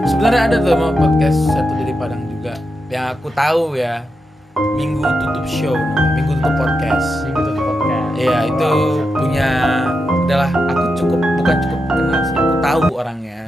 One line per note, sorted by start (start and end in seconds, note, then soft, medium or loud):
0.03 0.48 C#2 medium
0.03 0.26 G5 medium
0.25 0.49 F5 medium
0.49 0.95 F3 soft
0.49 0.95 C#4 soft
0.49 0.95 G#4 soft
0.49 0.73 D#5 medium
0.72 0.97 F5 medium
0.96 1.48 D#2 medium
0.96 1.45 D#3 soft
0.96 1.46 A#3 soft
0.96 1.46 D#4 soft
0.96 1.48 G5 medium
1.45 4.52 G#2 soft
1.45 4.53 D#3 soft
1.45 4.53 C4 soft
1.45 4.54 D#4 soft
1.45 4.34 G#5 medium
4.56 5.04 G#2 soft
4.56 5.02 C5 medium
4.56 5.05 C6 medium
5.03 5.49 D#3 soft
5.03 5.49 C4 soft
5.03 5.49 D#4 soft
5.03 5.27 F5 medium
5.03 5.28 F6 medium
5.27 5.73 D#5 soft
5.27 5.75 D#6 medium
5.53 5.95 D#3 soft
5.53 5.95 C4 soft
5.53 5.95 D#4 soft
5.74 5.97 G#5 soft
5.74 5.98 G#6 medium
5.97 6.43 D#2 medium
5.97 6.41 G5 medium
5.97 6.43 G6 medium
6.43 6.87 D#3 soft
6.43 6.88 C#4 soft
6.43 6.88 D#4 soft
6.43 6.66 F5 medium
6.43 6.67 F6 medium
6.67 6.90 G5 medium
6.67 6.91 G6 medium
6.90 7.34 D#3 soft
6.90 7.34 C#4 soft
6.90 7.34 D#4 soft
6.90 7.34 F5 medium
6.90 7.37 F6 medium
7.36 7.81 G#2 soft
7.36 7.58 D#5 medium
7.36 7.59 D#6 medium
7.58 7.80 C#5 soft
7.58 7.81 C#6 medium
7.81 8.25 D#3 soft
7.81 8.25 C4 soft
7.81 8.25 D#4 soft
7.81 8.25 C5 soft
7.81 8.28 C6 medium
8.27 8.70 D#3 soft
8.27 8.70 C4 soft
8.27 8.70 D#4 soft
8.27 8.50 D#5 medium
8.27 8.51 D#6 medium
8.50 8.72 C#5 soft
8.50 8.73 C#6 medium
8.71 9.16 G#2 medium
8.71 9.15 C5 soft
8.71 9.17 C6 medium
9.15 9.60 D#3 soft
9.15 9.60 C4 soft
9.15 9.61 D#4 soft
9.15 9.61 D#5 medium
9.15 9.63 D#6 medium
9.62 10.06 D#3 soft
9.62 10.06 C4 soft
9.62 10.07 D#4 soft
9.62 9.86 F5 medium
9.62 9.87 F6 medium
9.86 10.09 D#5 soft
9.86 10.09 D#6 medium
10.09 10.54 F2 medium
10.09 10.52 C5 soft
10.09 10.54 C6 medium
10.54 10.98 F3 soft
10.54 10.98 C4 soft
10.54 10.98 G#4 soft
10.54 10.77 F5 medium
10.54 10.78 F6 medium
10.76 11.21 D#5 medium
10.76 11.24 D#6 medium
11.02 11.43 F3 soft
11.02 11.43 C4 soft
11.02 11.43 G#4 soft
11.23 11.45 G#5 soft
11.23 11.46 G#6 medium
11.45 11.90 C2 medium
11.45 11.88 G5 medium
11.45 11.91 G6 medium
11.90 12.34 E3 soft
11.90 12.34 C4 soft
11.90 12.34 A#4 soft
11.90 12.13 F5 medium
11.90 12.14 F6 medium
12.13 12.36 G5 medium
12.13 12.37 G6 medium
12.36 12.79 E3 soft
12.36 12.79 C4 soft
12.36 12.80 A#4 medium
12.36 12.80 E5 medium
12.36 12.82 E6 medium
12.82 12.89 F2 medium
12.82 12.89 D#5 medium
12.82 12.89 D#6 medium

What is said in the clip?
sebenarnya ada tuh mau podcast satu dari Padang juga yang aku tahu ya. Minggu tutup show namanya, Minggu tutup podcast. minggu tutup podcast Iya, itu punya adalah aku cukup bukan cukup kenal sih. Aku tahu orangnya.